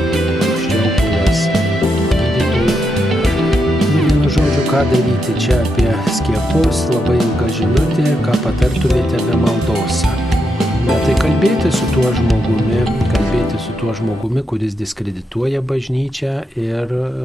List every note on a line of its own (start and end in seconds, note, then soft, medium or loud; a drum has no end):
0.00 0.66 E3 medium
0.00 1.81 E3 medium
0.00 1.79 C4 medium
0.00 1.81 C4 medium
0.00 1.82 E4 medium
0.00 1.80 G4 medium
0.00 4.34 G4 medium
0.00 0.12 C5 medium
0.13 0.34 E2 loud
0.13 0.22 D4 medium
0.13 0.41 B4 medium
0.13 closed hi-hat medium
0.28 0.36 C4 medium
0.41 0.50 A3 medium
0.41 0.51 C5 loud
0.41 snare loud
0.41 closed hi-hat medium
0.41 tambourine medium
0.56 closed hi-hat medium
0.69 0.91 G2 medium
0.69 0.99 D5 loud
0.69 muted clean electric guitar stroke soft
0.69 closed hi-hat medium
0.85 0.93 B3 medium
0.98 1.80 E5 loud
0.98 muted clean electric guitar stroke soft
0.98 kick medium
0.98 closed hi-hat medium
1.12 1.23 E2 loud
1.12 1.21 C4 medium
1.26 1.48 E3 loud
1.26 1.35 B3 medium
1.26 kick loud
1.26 closed hi-hat medium
1.54 1.76 G2 loud
1.54 1.63 A3 medium
1.54 snare loud
1.54 closed hi-hat medium
1.54 tambourine medium
1.82 2.04 E2 loud
1.82 3.23 C3 medium
1.82 2.64 E3 medium
1.82 3.21 G3 medium
1.82 3.21 A3 medium
1.82 3.24 A3 medium
1.82 3.22 C4 medium
1.82 3.22 E4 medium
1.82 3.22 A4 medium
1.82 muted clean electric guitar stroke soft
1.82 open hi-hat medium
1.98 2.06 G3 medium
2.11 2.33 E2 loud
2.11 2.41 D5 loud
2.11 kick loud
2.11 closed hi-hat medium
2.26 muted clean electric guitar stroke soft
2.40 2.61 E2 loud
2.40 2.49 D4 medium
2.40 2.54 C5 medium
2.40 closed hi-hat medium
2.54 2.63 C4 medium
2.54 3.11 B4 loud
2.68 2.77 A3 medium
2.68 snare loud
2.68 closed hi-hat medium
2.68 tambourine medium
2.82 closed hi-hat medium
2.96 3.17 G2 medium
2.96 muted clean electric guitar stroke soft
2.96 closed hi-hat medium
3.11 3.20 B3 medium
3.11 3.25 A4 medium
3.23 3.35 E2 loud
3.23 4.05 E3 medium
3.23 4.37 E3 medium
3.23 4.35 B3 medium
3.23 4.37 B3 medium
3.23 4.36 E4 medium
3.23 4.36 G4 medium
3.23 4.06 G4 medium
3.23 muted clean electric guitar stroke soft
3.23 kick medium
3.23 closed hi-hat medium
3.39 3.49 E3 medium
3.39 3.48 D4 medium
3.53 3.62 B3 medium
3.53 kick medium
3.53 closed hi-hat medium
3.67 3.78 E2 medium
3.81 4.02 G2 loud
3.81 3.90 A3 medium
3.81 snare loud
3.81 closed hi-hat medium
3.81 tambourine medium
4.09 4.31 D2 loud
4.09 muted clean electric guitar stroke soft
4.09 kick medium
4.09 closed hi-hat medium
4.24 4.32 G3 medium
4.37 4.59 E2 loud
4.37 5.19 E3 medium
4.37 6.63 E3 medium
4.37 6.60 B3 medium
4.37 6.62 D4 medium
4.37 6.60 E4 medium
4.37 6.61 G4 medium
4.37 6.62 G4 medium
4.37 5.77 D5 medium
4.37 kick loud
4.37 crash medium
4.52 muted clean electric guitar stroke soft
4.66 4.75 D4 medium
4.66 closed hi-hat medium
4.80 4.90 E2 loud
4.80 4.89 B3 medium
4.94 5.03 A3 medium
4.94 snare loud
4.94 closed hi-hat medium
5.08 5.19 G2 medium
5.23 muted clean electric guitar stroke soft
5.23 closed hi-hat medium
5.36 5.47 A2 medium
5.36 5.45 B3 medium
5.51 5.72 E2 medium
5.51 muted clean electric guitar stroke soft
5.51 kick medium
5.51 closed hi-hat medium
5.65 5.74 D4 medium
5.65 closed hi-hat medium
5.79 6.01 G2 medium
5.79 5.88 B3 medium
5.79 kick medium
5.79 closed hi-hat medium
5.93 6.07 B5 medium
6.07 6.16 A3 medium
6.07 6.35 G5 medium
6.07 snare loud
6.07 closed hi-hat medium
6.20 6.32 D2 medium
6.35 6.46 C2 medium
6.35 6.50 E5 medium
6.35 muted clean electric guitar stroke soft
6.35 open hi-hat medium
6.49 6.60 D2 medium
6.49 6.59 G3 medium
6.49 6.64 D5 medium
6.63 6.85 E2 loud
6.63 8.88 D3 medium
6.63 7.45 E3 medium
6.63 8.86 B3 medium
6.63 8.88 B3 medium
6.63 8.88 F#4 medium
6.63 8.87 F#4 medium
6.63 8.87 A4 medium
6.63 8.87 D5 medium
6.63 kick loud
6.63 closed hi-hat medium
6.79 muted clean electric guitar stroke soft
6.92 7.01 D4 medium
6.92 closed hi-hat medium
7.06 7.17 E2 loud
7.06 7.15 B3 medium
7.20 7.29 A3 medium
7.20 snare loud
7.20 closed hi-hat medium
7.34 7.45 E2 medium
7.49 muted clean electric guitar stroke soft
7.49 closed hi-hat medium
7.62 7.73 F#2 medium
7.62 7.71 B3 medium
7.77 7.98 E3 loud
7.77 muted clean electric guitar stroke soft
7.77 kick medium
7.77 closed hi-hat medium
7.91 8.00 D4 medium
8.05 8.14 B3 medium
8.05 closed hi-hat medium
8.19 8.30 A2 medium
8.34 8.42 A3 medium
8.34 snare loud
8.34 closed hi-hat medium
8.48 8.59 A1 loud
8.62 8.73 C2 medium
8.62 muted clean electric guitar stroke soft
8.62 kick medium
8.62 open hi-hat medium
8.76 8.87 D2 medium
8.76 8.85 F#3 medium
8.89 9.12 E2 loud
8.89 9.71 E3 medium
8.89 10.87 E3 medium
8.89 10.84 C4 medium
8.89 10.87 C4 medium
8.89 10.84 E4 medium
8.89 10.85 G4 medium
8.89 13.11 G4 medium
8.89 9.43 E5 medium
8.89 10.85 E5 medium
8.89 kick loud
8.89 closed hi-hat medium
9.05 muted clean electric guitar stroke soft
9.19 9.27 D4 medium
9.19 closed hi-hat medium
9.33 9.44 E2 medium
9.33 9.41 C4 medium
9.46 9.55 A3 medium
9.46 9.76 E5 medium
9.46 snare loud
9.46 closed hi-hat medium
9.61 9.72 D2 medium
9.61 closed hi-hat medium
9.75 10.05 G5 loud
9.75 muted clean electric guitar stroke soft
9.75 closed hi-hat medium
9.89 10.00 E2 loud
9.89 9.98 B3 medium
10.04 10.33 C2 medium
10.04 10.30 A5 loud
10.04 muted clean electric guitar stroke soft
10.04 kick medium
10.04 closed hi-hat medium
10.18 10.27 C4 medium
10.31 10.53 E2 medium
10.31 10.41 B3 medium
10.31 10.59 G5 medium
10.31 kick medium
10.31 closed hi-hat medium
10.60 10.69 A3 medium
10.60 10.90 G5 loud
10.60 snare loud
10.60 closed hi-hat medium
10.74 10.85 C2 medium
10.87 10.99 E2 loud
10.87 13.14 C3 medium
10.87 11.69 E3 medium
10.87 13.14 A3 medium
10.87 13.10 C4 medium
10.87 13.11 G4 medium
10.87 13.11 A4 medium
10.87 13.11 E5 medium
10.87 12.93 A5 loud
10.87 muted clean electric guitar stroke soft
10.87 open hi-hat medium
11.02 11.13 D2 medium
11.02 11.11 G3 medium
11.17 11.38 E2 loud
11.17 kick loud
11.17 closed hi-hat medium
11.31 muted clean electric guitar stroke soft
11.45 11.54 D4 medium
11.45 closed hi-hat medium
11.59 11.70 E2 loud
11.59 11.68 C4 medium
11.74 11.82 A3 medium
11.74 snare loud
11.74 closed hi-hat medium
11.74 tambourine medium
11.87 11.98 D2 medium
11.87 closed hi-hat medium
12.02 muted clean electric guitar stroke soft
12.02 closed hi-hat medium
12.16 12.26 E2 loud
12.16 12.25 B3 medium
12.30 12.41 A2 medium
12.30 muted clean electric guitar stroke soft
12.30 kick medium
12.30 high tom medium
12.44 12.55 G2 medium
12.44 12.53 C4 medium
12.59 12.67 B3 medium
12.59 mid tom medium
12.72 12.83 G2 loud
12.72 mid tom medium
12.86 12.92 E2 soft
12.86 12.95 A3 medium
12.86 13.13 G5 medium
13.01 13.11 E2 medium
13.01 mid tom medium
13.14 13.41 E1 medium
13.14 13.41 E2 medium
13.14 13.41 E3 medium
13.14 13.32 G3 medium
13.14 13.41 D4 medium
13.14 13.41 G4 medium
13.14 13.41 B4 medium
13.14 13.41 E5 medium
13.14 13.41 G5 medium
13.14 kick loud
13.14 crash medium